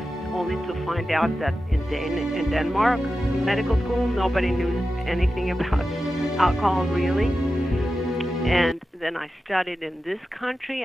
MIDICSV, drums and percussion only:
0, 0, Header, 1, 2, 480
1, 0, Start_track
1, 0, Tempo, 499002
1, 1666, Time_signature, 4, 2, 24, 8
1, 8387, End_track
2, 0, Start_track
2, 0, Title_t, "Taiko and cinematic ensemble drums"
2, 931, Note_on_c, 9, 45, 61
2, 1027, Note_off_c, 9, 45, 0
2, 1177, Note_on_c, 9, 48, 66
2, 1273, Note_off_c, 9, 48, 0
2, 1416, Note_on_c, 9, 43, 70
2, 1512, Note_off_c, 9, 43, 0
2, 1651, Note_on_c, 9, 41, 76
2, 1747, Note_off_c, 9, 41, 0
2, 2370, Note_on_c, 9, 41, 64
2, 2466, Note_off_c, 9, 41, 0
2, 3095, Note_on_c, 9, 41, 64
2, 3191, Note_off_c, 9, 41, 0
2, 3581, Note_on_c, 9, 41, 76
2, 3678, Note_off_c, 9, 41, 0
2, 4314, Note_on_c, 9, 41, 63
2, 4410, Note_off_c, 9, 41, 0
2, 5022, Note_on_c, 9, 41, 69
2, 5118, Note_off_c, 9, 41, 0
2, 5502, Note_on_c, 9, 41, 84
2, 5598, Note_off_c, 9, 41, 0
2, 6215, Note_on_c, 9, 41, 70
2, 6312, Note_off_c, 9, 41, 0
2, 6934, Note_on_c, 9, 41, 71
2, 7030, Note_off_c, 9, 41, 0
2, 7420, Note_on_c, 9, 41, 76
2, 7516, Note_off_c, 9, 41, 0
2, 8136, Note_on_c, 9, 41, 70
2, 8232, Note_off_c, 9, 41, 0
2, 8387, End_track
0, 0, End_of_file